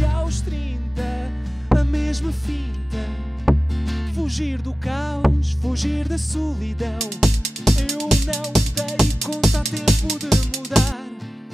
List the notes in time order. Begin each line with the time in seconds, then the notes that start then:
Already playing: C2
1.71 C2
3.48 D2
5.24 D2
7.01 closed hi-hat
7.12 closed hi-hat
7.23 A1, open hi-hat
7.34 closed hi-hat
7.45 closed hi-hat
7.56 closed hi-hat
7.67 A1, open hi-hat
7.78 closed hi-hat
7.89 closed hi-hat
8.00 closed hi-hat
8.11 A1, open hi-hat
8.22 closed hi-hat
8.33 closed hi-hat
8.44 closed hi-hat
8.55 A1, open hi-hat
8.66 closed hi-hat
8.77 closed hi-hat
8.88 closed hi-hat
8.99 A1, open hi-hat
9.10 closed hi-hat
9.21 closed hi-hat
9.33 closed hi-hat
9.44 A1, open hi-hat
9.55 closed hi-hat
9.66 closed hi-hat
9.77 closed hi-hat
9.88 A1, open hi-hat
9.99 closed hi-hat
10.10 closed hi-hat
10.21 closed hi-hat
10.32 A1, open hi-hat
10.43 closed hi-hat
10.54 closed hi-hat
10.65 closed hi-hat
10.76 A1, open hi-hat
10.87 closed hi-hat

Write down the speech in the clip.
E aos 30, a mesma finta. Fugir do caos, fugir da solidão. Eu não dei conta a tempo de mudar.